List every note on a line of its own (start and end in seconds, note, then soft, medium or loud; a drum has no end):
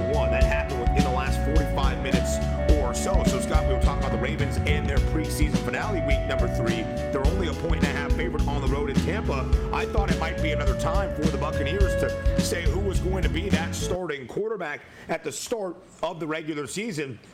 0.00 0.38 A3 medium
0.00 0.40 B3 medium
0.00 0.31 C#4 medium
0.00 4.93 F#4 loud
0.00 0.29 F#4 medium
0.00 0.11 E5 loud
0.04 0.31 A3 soft
0.13 0.36 C#2 medium
0.13 0.72 E5 loud
0.13 snare soft
0.13 closed hi-hat medium
0.31 0.42 A3 medium
0.31 0.42 C#4 medium
0.31 0.42 F#4 medium
0.41 0.78 D2 loud
0.41 0.70 D3 medium
0.41 4.94 F#3 medium
0.41 4.93 A3 medium
0.41 0.71 A3 medium
0.41 2.68 C#4 medium
0.41 0.71 C#4 medium
0.41 4.94 D4 medium
0.41 0.71 F#4 medium
0.41 kick loud
0.41 closed hi-hat medium
0.69 0.98 D3 medium
0.69 0.99 A3 medium
0.69 1.00 C#4 medium
0.69 1.27 F#5 loud
0.69 closed hi-hat medium
0.74 1.00 F#4 medium
0.86 1.19 C#2 medium
0.86 kick medium
0.99 1.26 D3 medium
0.99 1.28 A3 medium
0.99 1.28 C#4 medium
0.99 1.28 F#4 medium
0.99 snare loud
0.99 clap medium
0.99 closed hi-hat loud
1.26 1.50 B1 loud
1.26 1.44 D3 medium
1.26 1.45 A3 medium
1.26 1.45 C#4 medium
1.26 1.44 F#4 medium
1.26 1.86 C#5 loud
1.26 closed hi-hat medium
1.45 1.74 A3 soft
1.45 1.73 C#4 medium
1.45 1.72 F#4 medium
1.56 1.78 A1 loud
1.56 kick medium
1.56 closed hi-hat medium
1.73 1.84 A3 soft
1.73 1.85 C#4 medium
1.73 1.84 F#4 medium
1.83 2.07 D2 medium
1.83 2.12 D3 medium
1.83 2.13 A3 medium
1.83 2.13 C#4 medium
1.83 2.14 F#4 medium
1.83 2.00 B4 medium
1.83 kick medium
1.83 closed hi-hat medium
2.01 2.11 C#5 medium
2.12 2.35 C#2 medium
2.12 2.30 D3 medium
2.12 2.30 A3 medium
2.12 2.30 C#4 medium
2.12 2.29 F#4 medium
2.12 2.54 E5 loud
2.12 snare loud
2.12 clap medium
2.12 closed hi-hat medium
2.30 2.59 A3 soft
2.30 2.59 C#4 medium
2.30 2.57 F#4 medium
2.41 2.63 C#2 medium
2.41 snare soft
2.41 closed hi-hat medium
2.57 2.70 C#4 medium
2.57 2.70 F#4 medium
2.57 3.16 D5 loud
2.61 2.70 A3 soft
2.69 3.05 D2 loud
2.69 2.97 D3 medium
2.69 2.98 A3 medium
2.69 4.95 B3 medium
2.69 2.99 C#4 medium
2.69 2.99 F#4 medium
2.69 kick loud
2.69 closed hi-hat medium
2.97 3.26 D3 medium
2.97 3.26 A3 medium
2.97 3.27 C#4 medium
2.97 closed hi-hat medium
3.01 3.28 F#4 medium
3.14 3.46 D2 loud
3.14 3.27 E5 medium
3.14 kick medium
3.26 3.54 D3 medium
3.26 3.55 A3 medium
3.26 3.56 C#4 medium
3.26 3.56 F#4 medium
3.26 3.85 D5 loud
3.26 snare loud
3.26 clap medium
3.26 closed hi-hat loud
3.54 3.77 C#2 medium
3.54 3.72 D3 medium
3.54 3.72 A3 medium
3.54 3.73 C#4 medium
3.54 3.71 F#4 medium
3.54 kick loud
3.54 closed hi-hat medium
3.72 4.02 A3 soft
3.72 4.01 C#4 medium
3.72 4.00 F#4 medium
3.83 4.11 A1 loud
3.83 4.69 C#5 medium
3.83 kick medium
3.83 snare medium
4.01 4.12 A3 soft
4.01 4.12 C#4 soft
4.01 4.12 F#4 medium
4.01 snare medium
4.11 4.34 C#2 medium
4.11 4.39 D3 medium
4.11 4.40 A3 medium
4.11 4.41 C#4 medium
4.11 4.41 F#4 medium
4.11 high tom medium
4.29 high tom medium
4.39 4.62 D2 loud
4.39 4.57 D3 medium
4.39 4.58 A3 medium
4.39 4.58 C#4 medium
4.39 4.56 F#4 medium
4.39 clap medium
4.39 mid tom medium
4.57 4.87 A3 medium
4.57 4.86 C#4 medium
4.57 4.85 F#4 medium
4.57 mid tom medium
4.68 4.91 A1 loud
4.68 4.82 A4 medium
4.68 floor tom loud
4.85 4.96 A3 medium
4.85 4.97 C#4 medium
4.85 4.97 F#4 medium
4.85 floor tom medium
4.97 5.33 B1 medium
4.97 5.24 B2 medium
4.97 5.25 A3 medium
4.97 5.26 D4 medium
4.97 5.26 F#4 medium
4.97 5.50 B4 loud
4.97 kick loud
4.97 closed hi-hat medium
5.24 5.42 B2 medium
5.24 5.43 A3 medium
5.24 5.42 D4 medium
5.24 5.40 F#4 medium
5.24 closed hi-hat medium
5.41 5.74 A1 medium
5.41 5.53 A3 soft
5.41 5.54 D4 soft
5.41 5.53 F#4 soft
5.41 kick medium
5.53 5.81 B2 medium
5.53 5.82 A3 medium
5.53 5.83 D4 medium
5.53 5.83 F#4 medium
5.53 5.78 B4 loud
5.53 snare loud
5.53 clap medium
5.53 closed hi-hat medium
5.77 5.84 F#5 medium
5.82 6.05 G#1 medium
5.82 5.99 B2 medium
5.82 6.00 A3 soft
5.82 5.99 D4 medium
5.82 5.98 F#4 medium
5.82 6.41 E5 loud
5.82 closed hi-hat medium
6.00 6.29 A3 soft
6.00 6.28 D4 soft
6.00 6.26 F#4 soft
6.11 6.34 F#1 medium
6.11 kick medium
6.11 closed hi-hat medium
6.27 6.38 A3 soft
6.27 6.39 D4 soft
6.27 6.39 F#4 medium
6.38 6.68 B1 medium
6.38 6.67 B2 medium
6.38 6.67 A3 medium
6.38 6.68 D4 medium
6.38 6.68 F#4 medium
6.38 6.68 D5 loud
6.38 kick medium
6.38 closed hi-hat medium
6.68 6.91 A1 medium
6.68 6.95 B2 medium
6.68 6.96 A3 medium
6.68 6.97 D4 medium
6.68 6.97 F#4 medium
6.68 7.21 D5 loud
6.68 snare medium
6.68 clap medium
6.68 closed hi-hat medium
6.96 7.19 D2 medium
6.96 7.25 B2 medium
6.96 7.25 A3 medium
6.96 7.25 D4 medium
6.96 7.26 F#4 medium
6.96 snare soft
6.96 closed hi-hat medium
7.25 7.61 E2 loud
7.25 7.52 E3 medium
7.25 7.53 B3 medium
7.25 7.54 D4 medium
7.25 7.54 G#4 medium
7.25 7.52 B4 loud
7.25 kick loud
7.25 closed hi-hat medium
7.52 7.70 E3 medium
7.52 7.70 B3 medium
7.52 7.70 D4 medium
7.52 7.68 G#4 medium
7.52 8.64 B4 loud
7.52 closed hi-hat medium
7.69 8.02 E2 medium
7.69 7.81 B3 soft
7.69 7.81 D4 soft
7.69 7.81 G#4 soft
7.69 kick medium
7.81 8.08 E3 medium
7.81 8.09 B3 medium
7.81 8.10 D4 medium
7.81 8.11 G#4 medium
7.81 snare loud
7.81 clap medium
7.81 closed hi-hat medium
8.10 8.33 D2 medium
8.10 8.56 E3 medium
8.10 8.56 B3 medium
8.10 8.55 D4 medium
8.10 8.53 G#4 medium
8.10 kick medium
8.10 closed hi-hat medium
8.39 8.62 B1 medium
8.39 kick medium
8.39 closed hi-hat medium
8.55 8.66 B3 soft
8.55 8.67 D4 medium
8.55 8.67 G#4 medium
8.66 8.90 D2 medium
8.66 8.94 E3 medium
8.66 8.94 B3 medium
8.66 8.95 D4 medium
8.66 8.95 G#4 medium
8.66 kick medium
8.66 closed hi-hat medium
8.95 9.18 E2 medium
8.95 9.22 E3 medium
8.95 9.23 B3 medium
8.95 9.24 D4 medium
8.95 9.25 G#4 medium
8.95 snare loud
8.95 clap medium
8.95 closed hi-hat medium
9.24 9.47 C#2 medium
9.24 9.52 E3 medium
9.24 9.53 B3 medium
9.24 9.53 D4 medium
9.24 9.54 G#4 medium
9.24 10.07 A4 loud
9.24 open hi-hat soft
9.52 9.89 D2 medium
9.52 9.98 D3 medium
9.52 9.98 F#3 medium
9.52 9.97 A3 medium
9.52 9.96 C#4 medium
9.52 kick loud
9.52 closed hi-hat medium
9.80 closed hi-hat medium
9.97 10.30 C#2 medium
9.97 10.08 F#3 soft
9.97 10.09 A3 soft
9.97 10.09 C#4 soft
9.97 kick medium
10.09 10.37 D3 medium
10.09 10.38 F#3 medium
10.09 10.38 A3 medium
10.09 10.39 C#4 medium
10.09 10.41 C#5 loud
10.09 snare loud
10.09 clap medium
10.09 closed hi-hat medium
10.38 10.61 B1 medium
10.38 10.55 D3 medium
10.38 10.56 F#3 medium
10.38 10.55 A3 medium
10.38 10.53 C#4 medium
10.38 11.14 D5 loud
10.38 closed hi-hat medium
10.54 10.84 F#3 soft
10.54 10.83 A3 soft
10.54 10.82 C#4 soft
10.67 10.90 A1 medium
10.67 kick medium
10.67 closed hi-hat medium
10.83 10.95 F#3 soft
10.83 10.95 A3 soft
10.83 10.95 C#4 medium
10.94 11.18 D2 medium
10.94 11.22 D3 medium
10.94 11.23 F#3 medium
10.94 11.23 A3 medium
10.94 11.24 C#4 medium
10.94 kick medium
10.94 closed hi-hat medium
11.13 11.51 C#5 loud
11.23 11.46 C#2 medium
11.23 11.50 D3 medium
11.23 11.52 F#3 medium
11.23 11.52 A3 medium
11.23 11.53 C#4 medium
11.23 snare loud
11.23 clap medium
11.23 closed hi-hat medium
11.52 11.75 E1 medium
11.52 11.80 D3 medium
11.52 11.81 F#3 medium
11.52 11.81 A3 medium
11.52 11.81 C#4 medium
11.52 13.19 C#5 loud
11.52 snare soft
11.52 closed hi-hat medium
11.80 12.17 F#1 medium
11.80 12.07 F#2 medium
11.80 12.08 E3 medium
11.80 12.09 A3 medium
11.80 12.10 C#4 medium
11.80 kick loud
11.80 closed hi-hat medium
12.08 12.26 F#2 medium
12.08 12.26 E3 medium
12.08 12.27 A3 medium
12.08 12.25 C#4 medium
12.08 closed hi-hat medium
12.26 12.58 F#1 medium
12.26 12.37 E3 medium
12.26 12.37 A3 medium
12.26 12.38 C#4 medium
12.26 kick medium
12.37 12.64 F#2 medium
12.37 12.66 E3 medium
12.37 12.66 A3 medium
12.37 12.67 C#4 medium
12.37 snare loud
12.37 clap medium
12.37 closed hi-hat medium
12.66 12.89 E1 medium
12.66 12.83 F#2 medium
12.66 12.83 E3 medium
12.66 12.83 A3 medium
12.66 12.82 C#4 medium
12.66 kick medium
12.66 closed hi-hat medium
12.83 13.13 E3 soft
12.83 13.11 A3 soft
12.83 13.10 C#4 medium
12.95 13.17 C#2 medium
12.95 kick medium
12.95 closed hi-hat medium
13.11 13.22 E3 soft
13.11 13.23 A3 soft
13.11 13.23 C#4 medium
13.22 13.46 E2 medium
13.22 13.50 F#2 medium
13.22 13.50 E3 medium
13.22 13.51 A3 medium
13.22 13.52 C#4 medium
13.22 kick medium
13.22 closed hi-hat medium
13.51 13.74 F#2 medium
13.51 13.78 F#2 medium
13.51 13.79 E3 medium
13.51 13.80 A3 medium
13.51 13.80 C#4 loud
13.51 snare loud
13.51 clap medium
13.51 closed hi-hat medium
13.79 13.96 A1 medium
13.79 13.96 F#2 medium
13.79 13.96 E3 medium
13.79 13.96 A3 medium
13.79 13.96 C#4 medium
13.79 13.96 A4 medium
13.79 closed hi-hat medium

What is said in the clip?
one. That happened within the last 45 minutes or so. So, Scott, we were talking about the Ravens and their preseason finale week number three. They're only a point and a half favorite on the road in Tampa. I thought it might be another time for the Buccaneers to say who was going to be that starting quarterback at the start of the regular season.